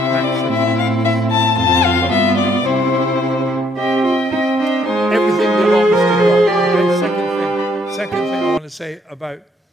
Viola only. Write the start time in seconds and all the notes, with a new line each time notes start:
Already playing: C4
1.58 C4
2.12 B3
2.67 C4
3.78 C4
4.32 C4
4.86 G#3
5.39 G#3
5.92 F3
6.47 F3
7.02 G3
8.13 C4